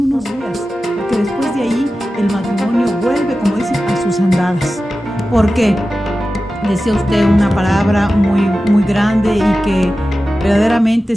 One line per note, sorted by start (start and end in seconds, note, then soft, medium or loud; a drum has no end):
0.12 0.22 A#3 medium
0.22 0.28 D4 medium
0.22 high bongo medium
0.22 high conga soft
0.22 claves medium
0.22 maracas medium
0.27 0.41 C4 medium
0.40 0.64 A#3 medium
0.40 0.68 F4 medium
0.40 0.64 A#4 medium
0.40 0.64 C5 medium
0.40 high conga soft
0.54 high bongo medium
0.54 high conga medium
0.54 maracas medium
0.69 0.81 A#3 medium
0.69 0.97 F4 medium
0.69 0.81 A#4 medium
0.69 0.81 C5 medium
0.69 high conga soft
0.69 maracas soft
0.83 0.95 F3 medium
0.83 0.96 F4 medium
0.83 0.96 F5 medium
0.83 high bongo medium
0.83 high conga soft
0.83 claves medium
0.83 maracas medium
0.98 1.22 A#3 medium
0.98 1.30 G4 loud
0.98 1.22 A#4 medium
0.98 1.22 C5 medium
0.98 high conga soft
1.13 high bongo medium
1.13 low bongo medium
1.13 high conga medium
1.13 maracas medium
1.27 1.39 G3 medium
1.27 1.43 F4 medium
1.27 1.39 G4 medium
1.27 1.39 G5 medium
1.27 claves medium
1.27 maracas soft
1.42 1.66 G3 medium
1.42 1.49 D#4 loud
1.42 1.66 G4 medium
1.42 1.66 G5 medium
1.42 high bongo medium
1.42 high conga soft
1.42 maracas medium
1.56 1.85 D4 medium
1.56 high bongo soft
1.56 high conga soft
1.71 1.95 A#3 medium
1.71 1.95 A#4 medium
1.71 1.95 D5 medium
1.71 high bongo medium
1.71 high conga medium
1.71 claves medium
1.71 maracas medium
1.86 2.41 A#3 medium
1.86 maracas soft
2.00 2.12 G3 medium
2.00 2.12 G4 medium
2.00 2.12 G5 medium
2.00 high bongo medium
2.00 high conga soft
2.00 maracas medium
2.14 2.39 A#3 medium
2.14 2.39 A#4 medium
2.14 2.39 D5 medium
2.14 high bongo soft
2.14 high conga soft
2.14 claves medium
2.29 high bongo medium
2.29 low bongo medium
2.29 high conga medium
2.29 maracas medium
2.44 2.67 F3 medium
2.44 2.51 A#3 medium
2.44 2.68 F4 medium
2.44 2.68 F5 medium
2.44 high bongo soft
2.44 high conga medium
2.44 maracas soft
2.58 2.66 C4 loud
2.58 high bongo medium
2.58 high conga soft
2.58 claves medium
2.58 maracas medium
2.73 2.97 A#3 medium
2.73 3.00 F4 medium
2.73 2.97 A#4 medium
2.73 2.97 C5 medium
2.73 high conga soft
2.87 high bongo medium
2.87 high conga medium
2.87 maracas medium
3.01 3.14 A#3 medium
3.01 3.33 F4 medium
3.01 3.14 A#4 medium
3.01 3.14 C5 medium
3.01 high conga soft
3.01 maracas soft
3.16 3.28 F3 medium
3.16 3.28 F4 medium
3.16 3.28 F5 medium
3.16 high bongo medium
3.16 high conga soft
3.16 claves medium
3.16 maracas medium
3.30 3.54 A#3 medium
3.30 3.60 D#4 medium
3.30 3.54 A#4 medium
3.30 3.55 C5 medium
3.30 high conga soft
3.45 high bongo medium
3.45 low bongo medium
3.45 high conga medium
3.45 maracas medium
3.60 3.72 F3 medium
3.60 3.72 F4 medium
3.60 4.58 F4 loud
3.60 3.72 F5 medium
3.60 high conga medium
3.60 claves medium
3.60 maracas soft
3.74 3.83 C4 medium
3.74 3.84 F4 medium
3.74 3.83 A#4 medium
3.74 low bongo loud
3.74 low conga medium
3.74 claves loud
3.74 maracas medium
3.88 3.98 C4 loud
3.88 3.98 F4 loud
3.88 3.98 A#4 loud
3.88 low bongo medium
3.88 low conga medium
3.88 claves medium
3.88 maracas medium
4.32 4.42 C4 medium
4.32 4.42 F4 medium
4.32 4.42 A#4 medium
4.32 low bongo medium
4.32 low conga loud
4.32 claves loud
4.32 maracas medium
4.61 4.71 C4 medium
4.61 4.68 D#4 medium
4.61 4.71 F4 medium
4.61 4.71 A#4 loud
4.61 low bongo medium
4.61 low conga medium
4.61 claves medium
4.61 maracas loud
4.75 5.06 D4 loud
4.90 5.31 A#1 medium
4.90 high bongo medium
4.90 high conga soft
4.90 claves medium
5.04 5.29 A3 medium
5.04 5.32 A#3 medium
5.04 5.29 A4 medium
5.04 5.29 A#4 medium
5.04 high conga soft
5.19 high bongo medium
5.19 high conga medium
5.33 5.74 D2 medium
5.33 5.58 A3 medium
5.33 5.63 A#3 medium
5.33 5.58 A4 medium
5.33 5.58 A#4 medium
5.33 high conga soft
5.48 high bongo medium
5.48 high conga soft
5.48 claves medium
5.61 5.87 F3 medium
5.61 5.77 C4 medium
5.61 5.87 F4 medium
5.61 5.87 F5 medium
5.61 high conga soft
5.76 6.44 G1 medium
5.76 5.89 D4 medium
5.76 high bongo medium
5.76 low bongo medium
5.76 high conga medium
5.90 6.03 B3 medium
5.90 6.45 D4 loud
5.90 6.04 B4 medium
5.90 6.04 D5 medium
5.90 claves medium
6.06 6.18 F3 medium
6.06 6.18 F4 medium
6.06 6.19 F5 medium
6.06 high bongo medium
6.06 high conga soft
6.20 6.44 B3 medium
6.20 6.44 B4 medium
6.20 6.44 D5 medium
6.20 high bongo soft
6.20 high conga soft
6.35 high bongo medium
6.35 high conga medium
6.35 claves medium
6.49 6.90 D2 medium
6.49 6.61 F3 medium
6.49 6.62 F4 medium
6.49 6.62 F5 medium
6.64 6.76 B3 medium
6.64 6.76 B4 medium
6.64 6.77 D5 medium
6.64 high bongo medium
6.64 high conga soft
6.79 7.03 B3 medium
6.79 7.03 B4 medium
6.79 7.03 D5 medium
6.79 high bongo soft
6.79 high conga soft
6.79 claves medium
6.93 7.60 C2 medium
6.93 7.01 F4 medium
6.93 high bongo medium
6.93 low bongo medium
6.93 high conga medium
7.08 7.32 E3 medium
7.08 7.32 E4 medium
7.08 7.36 E4 loud
7.08 7.32 E5 medium
7.08 high bongo soft
7.08 high conga medium
7.22 high bongo medium
7.22 high conga soft
7.22 claves medium
7.37 7.61 G3 medium
7.37 7.64 C4 loud
7.37 7.61 G4 medium
7.37 7.61 A#4 medium
7.37 high conga soft
7.51 high bongo medium
7.51 high conga medium
7.66 8.06 G2 medium
7.66 7.90 G3 medium
7.66 7.93 C4 medium
7.66 7.90 G4 medium
7.66 7.90 A#4 medium
7.66 high conga soft
7.80 high bongo medium
7.80 high conga soft
7.80 claves medium
7.95 8.19 E3 medium
7.95 8.10 D4 medium
7.95 8.19 E4 medium
7.95 8.19 E5 medium
7.95 high conga soft
8.09 8.76 F2 medium
8.09 8.25 E4 medium
8.09 high bongo medium
8.09 low bongo medium
8.09 high conga medium
8.23 8.36 A3 medium
8.23 8.81 F4 loud
8.23 8.36 A4 medium
8.23 8.36 C5 medium
8.23 claves medium
8.38 8.50 F3 medium
8.38 8.50 F4 medium
8.38 8.51 F5 medium
8.38 high bongo medium
8.38 high conga soft
8.52 8.77 A3 medium
8.52 8.77 A4 medium
8.52 8.77 C5 medium
8.52 high bongo soft
8.52 high conga soft
8.67 high bongo medium
8.67 high conga medium
8.67 claves medium
8.82 9.22 C2 medium
8.82 8.94 F3 medium
8.82 8.94 F4 medium
8.82 8.94 F5 medium
8.96 9.08 A3 medium
8.96 9.08 A4 medium
8.96 9.08 C5 medium
8.96 high bongo medium
8.96 high conga soft
9.10 9.35 A3 medium
9.10 9.35 A4 medium
9.10 9.35 C5 medium
9.10 high bongo soft
9.10 high conga soft
9.10 claves medium
9.25 9.92 F#1 medium
9.25 9.33 F4 loud
9.25 high bongo medium
9.25 low bongo medium
9.25 high conga medium
9.39 9.63 F#3 medium
9.39 9.70 D#4 loud
9.39 9.63 F#4 medium
9.39 9.63 F#5 medium
9.39 high bongo soft
9.39 high conga medium
9.54 high bongo medium
9.54 high conga soft
9.54 claves medium
9.68 9.92 A#3 medium
9.68 9.97 C#4 loud
9.68 9.92 A#4 medium
9.68 9.93 C#5 medium
9.68 high conga soft
9.83 high bongo medium
9.83 high conga medium
9.97 10.38 C#2 medium
9.97 10.21 A#3 medium
9.97 10.24 C#4 medium
9.97 10.21 A#4 medium
9.97 10.21 C#5 medium
9.97 high conga soft
10.11 high bongo medium
10.11 high conga soft
10.11 claves medium
10.26 10.50 F#3 medium
10.26 10.43 D#4 loud
10.26 10.50 F#4 medium
10.26 10.50 F#5 medium
10.26 high conga soft
10.41 10.80 D#2 medium
10.41 10.57 F4 loud
10.41 high bongo medium
10.41 low bongo medium
10.41 high conga medium
10.55 10.67 A#3 medium
10.55 10.80 D#4 loud
10.55 10.68 A#4 medium
10.55 10.68 C5 medium
10.55 high conga medium
10.55 claves medium
10.69 10.80 G3 medium
10.69 10.80 G4 medium
10.69 10.80 G5 medium
10.69 high bongo medium
10.69 high conga soft